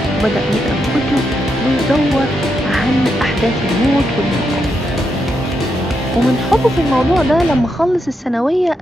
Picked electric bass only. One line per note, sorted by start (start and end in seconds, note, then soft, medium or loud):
0.05 0.15 G1 loud
0.21 0.31 G1 medium
0.37 0.47 G1 medium
0.52 0.62 G1 medium
0.69 0.86 G1 loud
0.85 0.95 C2 medium
0.99 1.10 G1 medium
1.15 1.26 C2 loud
1.32 1.42 C2 medium
1.48 1.58 C2 loud
1.64 1.74 C2 loud
1.79 1.89 C2 medium
1.96 2.06 G1 medium
2.12 2.22 G1 medium
2.28 2.37 G1 medium
2.44 2.54 G1 medium
2.58 2.69 G1 medium
2.74 2.85 G1 loud
2.91 3.01 G1 medium
3.08 3.17 G1 medium
3.22 3.32 G1 loud
3.38 3.48 A#1 medium
3.55 3.65 F1 medium
3.71 3.81 A#1 medium
3.85 3.95 A#1 loud
4.00 4.10 A#1 loud
4.18 4.28 A#1 medium
4.34 4.44 A#1 loud
4.49 4.59 E1 medium
4.64 4.77 F1 medium
4.82 4.94 F1 medium
4.96 5.09 F1 medium
5.12 5.25 F1 medium
5.29 5.41 C2 loud
5.43 5.56 F1 medium
5.57 5.71 F1 medium
5.74 5.88 F2 medium
5.91 6.17 C2 medium
6.21 6.35 C2 medium
6.38 6.51 C2 medium
6.53 6.67 C3 medium
6.69 6.83 C2 medium
6.85 6.98 C2 medium
7.01 7.14 C2 medium
7.17 7.26 G1 medium
7.40 7.56 G1 medium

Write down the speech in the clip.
وبدأ يقرأ كتب ويدور عن أحداث الموت والمقابر. ومن حبه في الموضوع ده لما خلص الثانوية